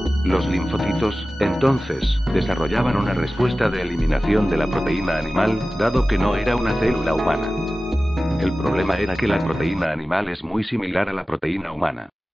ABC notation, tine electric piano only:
X:1
M:4/4
L:1/16
Q:"Swing 16ths" 1/4=122
K:Dbdor
V:1 name="Tine electric piano"
z2 [F,CDE]4 [F,CDE] z4 [F,CDE] z4 | z2 [C,G,A,B,] z3 [C,G,A,D]4 z [C,G,A,C] z4 | z2 [G,DE=F]4 [G,DEF] z4 [G,DEF] z4 | z2 [=A,FG_A] z3 [=A,FGc]4 [A,FG_A]6 |
z2 [F,CDE]4 [F,CDE] z4 [F,CDE] z4 |]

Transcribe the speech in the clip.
Los linfocitos, entonces, desarrollaban una respuesta de eliminación de la proteína animal, dado que no era una célula humana. El problema era que la proteína animal es muy similar a la proteína humana.